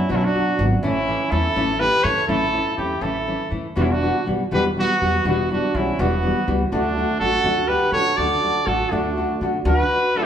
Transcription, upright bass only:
0.10 B1
0.59 G#1
0.83 A1
1.32 E2
1.56 A1
2.04 A2
2.29 A1
2.78 E2
3.01 A1
3.52 A2
3.77 E1
4.27 B1
4.52 E1
5.02 E2
5.25 E1
5.74 B1
5.99 E1
6.48 C#2
6.72 D2
7.21 A1
7.44 D2
7.92 D3
8.18 D2
8.67 A1
8.91 D2
9.41 D3
9.65 D2

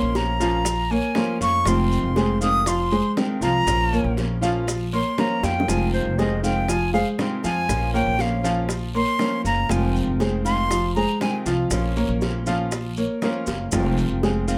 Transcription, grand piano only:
Already playing: A#3 A#4 C#5
0.40 F3 F4 F5
0.91 A#3 A#4 C#5
1.16 A#3 A#4 C#5
1.66 F3 F4 F5
2.16 G#3 G#4 C5
2.66 F3 F4 F5
2.92 G#3 G#4 C5
3.42 F3 F4 F5
3.92 A#3 A#4 C#5
4.42 F3 F4 F5
4.93 A#3 A#4 C#5
5.18 A#3 A#4 C#5
5.68 F3 F4 F5
6.19 G#3 G#4 C5
6.69 F3 F4 F5
6.94 G#3 G#4 C5
7.44 F3 F4 F5
7.94 A#3 A#4 C#5
8.44 F3 F4 F5
8.95 A#3 A#4 C#5
9.20 A#3 A#4 C#5
9.70 F3 F4 F5
10.20 G#3 G#4 C5
10.71 F3 F4 F5
10.96 G#3 G#4 C5
11.46 F3 F4 F5
11.96 A#3 A#4 C#5
12.47 F3 F4 F5
12.97 A#3 A#4 C#5
13.22 A#3 A#4 C#5
13.73 F3 F4 F5
14.23 G#3 G#4 C5

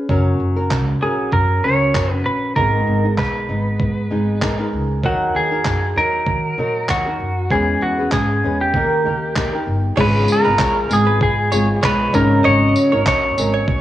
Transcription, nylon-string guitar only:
0.09 F#3 C#4 F#4 A#4
0.56 C#4 F#4 A#4
1.01 F#3 C#4 F#4 A#4
1.64 F#3 C#4 F#4 A#4
1.94 F#3 C#4 F#4 A#4
2.12 C#4 F#4
2.56 G#2 D#3 G#3 B3 D#4 A#4
3.05 G#3 B3 D#4
3.49 G#3 B3 D#4
4.10 G#3 B3 D#4
4.41 G#3 B3 D#4 A#4
4.58 G#3 B3 D#4 A#4
5.03 D#3 F#3 D#4 F#4 A#4
5.51 D#4 F#4 A#4
5.96 F#3 D#4 F#4 A#4
6.58 F#3 D#4 F#4 A#4
6.89 F#3 D#4 F#4 A#4
7.06 D#4 F#4 A#4
7.51 E3 G#3 C#4 G#4 B4
7.99 C#4 G#4 B4
8.43 G#3 C#4 G#4 B4
8.74 D#3 A#3 D#4 G4 A#4
9.05 A#3 D#4 G4 A#4
9.35 A#3 D#4 G4 A#4
9.53 D#4 G4 A#4
9.97 G#2 C#3 G#3 B3 F4 G#4
10.45 G#3 B3 F4 G#4
10.89 G#3 B3 F4 G#4
11.51 G#3 B3 F4 G#4
11.82 G#3 B3 F4 G#4
12.13 G#2 C#3 F#3 C#4 D#4 A#4
12.93 F#3 C#4 D#4 A#4
13.37 F#3 C#4 D#4 A#4

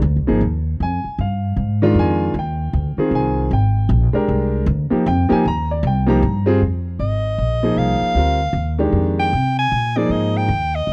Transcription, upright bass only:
0.02 D2
0.16 C2
0.29 G#1
0.41 D#2
0.80 F2
1.04 muted upright bass stroke
1.18 G2
1.56 G#2
1.94 F2
2.34 D#2
2.73 D2
2.97 muted upright bass stroke
3.11 C2
3.51 G#1
3.89 A#1
4.13 muted upright bass stroke
4.28 C2
4.66 D2
4.91 muted upright bass stroke
5.06 F2
5.31 muted upright bass stroke
5.45 D#2
5.83 C2
6.22 G2
6.62 F2
6.99 G#1
7.38 A#1
7.76 C2
8.01 muted upright bass stroke
8.15 D2
8.53 D#2
8.92 F2
9.33 C3
9.72 A#2
10.09 G#2
10.48 D#2
10.87 D2

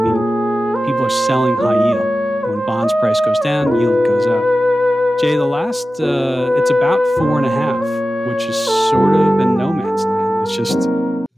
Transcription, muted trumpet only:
Already playing: A4
0.15 G#4
0.75 C5
1.64 D#5
1.92 C#5
2.44 B4
2.55 C5
2.83 D#5
3.41 C#5
3.67 A#4
3.71 B4
6.35 B4
7.21 C5
7.82 C#5
8.68 A4
9.56 G4
9.84 A4
10.45 A#4

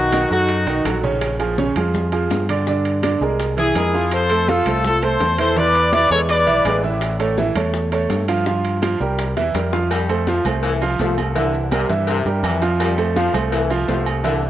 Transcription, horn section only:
Already playing: D#4 F#4
0.32 D#4 F#4
3.59 E4 G#4
4.14 A4 C5
4.50 F4 A4
4.86 F4 A4
5.04 A4 C5
5.40 A4 C5
5.58 B4 D5
5.94 B4 D5
6.12 A4 C#5
6.31 B4 D5

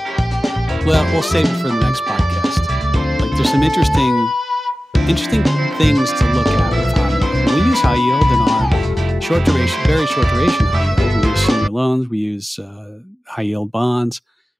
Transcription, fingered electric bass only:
0.18 A#1
0.56 A#1
0.68 D#1
0.81 E1
0.94 F2
1.31 F2
1.44 F3
1.81 C3
2.19 F2
2.57 E2
2.69 C2
2.82 C#2
2.94 D2
3.32 D2
3.57 C2
3.83 D2
4.95 D2
5.33 D2
5.45 D3
5.83 A2
6.21 D2
6.46 G1
6.59 A1
6.71 A#1
6.83 B1
6.96 C2
7.34 C2
7.59 E2
7.84 D2
8.21 C2
8.59 C2
8.72 F1
8.85 E1
8.97 F1
9.35 F1
9.47 F2
9.85 C2
10.23 F1
10.60 E1
10.73 F1
10.86 F#1
10.98 G1
11.36 G1
11.61 G1

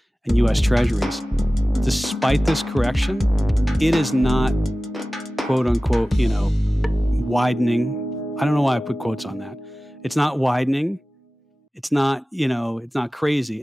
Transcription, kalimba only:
0.30 G#3
0.66 G#3
1.02 C#4
1.39 G#3
1.75 B3
2.11 G#3
2.48 G#3
2.84 C#4
3.21 G#3
3.57 B3
3.93 G#3
4.30 G#3
6.12 G#3

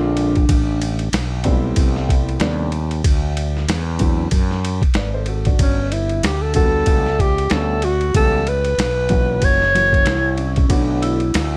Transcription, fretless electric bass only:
Already playing: A#1
0.49 A1
1.12 B1
1.77 C2
2.40 D#2
3.04 D2
3.68 E2
4.32 F#2
4.82 muted fretless electric bass stroke
4.95 G#1
5.60 G1
6.23 D2
6.87 C#2
7.51 D2
8.15 C#2
8.78 B1
9.43 F#1
10.06 C2
10.70 B1
11.35 D2

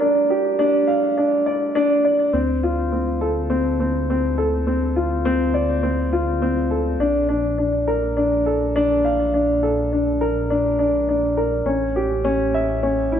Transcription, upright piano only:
Already playing: A#4
0.00 D4
0.30 G4
0.59 D4
0.87 F5
1.18 D4
1.46 D5
1.75 D4
2.05 D5
2.33 C4
2.63 F4
2.92 C4
3.21 A4
3.50 C4
3.80 C4
4.10 C4
4.38 A4
4.67 C4
4.96 F4
5.25 C4
5.54 D5
5.83 C4
6.13 F4
6.42 C4
6.71 A4
7.00 D4
7.29 D4
7.58 D4
7.88 A#4
8.17 D4
8.46 A4
8.76 D4
9.05 F5
9.34 D4
9.63 A4
9.93 D4
10.21 A#4
10.50 D4
10.79 D4
11.09 D4
11.37 A#4
11.66 C#4
11.96 G4
12.24 C#4
12.54 E5
12.83 C#4
13.12 E4

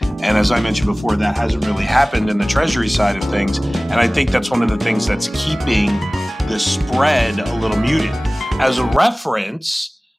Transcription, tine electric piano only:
0.01 E3 A3 B3 D4 G4
0.28 E3 A3 B3 D4 F#4
1.64 E5
1.89 D5
2.13 F#3 G#3 B3 D#4 G#4
2.39 F#3 G#3 B3 D#4 G#4
3.20 F3 B3 C#4 E4 A4
3.76 E5
4.02 C#5
4.27 F#3 A#3 C#4 D#4 G#4
4.53 F#3 A#3 C#4 D#4 G#4
4.97 F#4
5.07 A#4
5.22 C#5
5.35 D#5
5.50 E5
5.60 F#5
5.76 G#5
5.88 A#5
6.02 B5
6.14 A#5
6.29 G#5
6.39 F#3 C4 D4 D#4 A4 F#5
6.66 F#3 C4 D4 D#4 G#4
7.72 E5
7.87 D5
8.00 D#5
8.13 F#5
8.26 A5
8.41 C6
8.51 G3 B3 D4 F#4 A4 B5
8.66 A5
8.78 G3 B3 D4 F#4 A4 G5
8.92 F#5

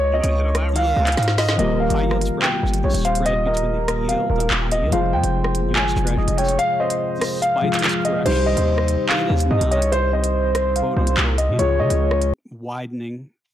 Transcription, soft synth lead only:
0.14 C#5
0.76 F5
1.59 A#4
2.84 C#5
3.05 C5
3.47 A#4
4.30 A#4
4.92 C5
6.18 D#5
6.38 C#5
6.80 C5
7.42 F5
8.26 C5
9.51 D#5
9.72 C#5
10.13 C5
10.97 C5
11.59 C#5

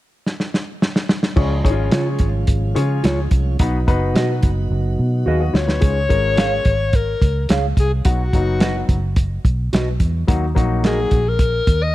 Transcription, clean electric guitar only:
1.92 F4 G#4 C#5
3.03 F4 G#4 C#5
4.15 F#4 B4 D#5
5.26 F#4 B4 D#5
6.37 G#4 C#5 F5
7.50 G#4 C#5 F5
8.61 F#4 B4 D#5
9.73 F#4 B4 D#5
10.84 F#4 A#4 D#5

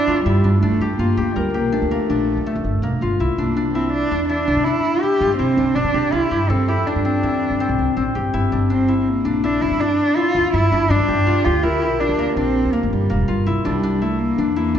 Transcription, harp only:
Already playing: D4 E4 G4
0.08 F4
0.26 E4
0.44 D4
0.62 D4
0.81 G4
0.99 F4
1.17 G4
1.36 A#4
1.54 G4
1.72 D4
1.91 A#3
2.10 D4
2.46 A3
2.83 A#3
3.02 F4
3.20 E4
3.38 D4
3.57 D4
3.75 E4
4.11 D4
4.29 E4
4.48 D4
4.66 D4
5.03 E4
5.21 F4
5.39 E4
5.57 D4
5.76 D4
5.94 G4
6.12 F4
6.31 G4
6.50 A4
6.68 G4
6.87 D4
7.05 C4
7.23 E4
7.60 C4
7.97 C4
8.15 G4
8.34 E4
8.52 D4
8.70 D4
8.88 E4
9.25 D4
9.44 E4
9.62 D4
9.80 D4
10.17 E4
10.35 F4
10.54 E4
10.72 D4
10.90 D4
11.08 G4
11.27 F4
11.45 G4
11.63 A#4
11.82 G4
12.00 D4
12.19 A#3
12.37 D4
12.73 A#3
13.10 A#3
13.28 F4
13.47 E4
13.65 D4
13.83 D4
14.02 E4
14.38 D4
14.56 E4
14.75 D4

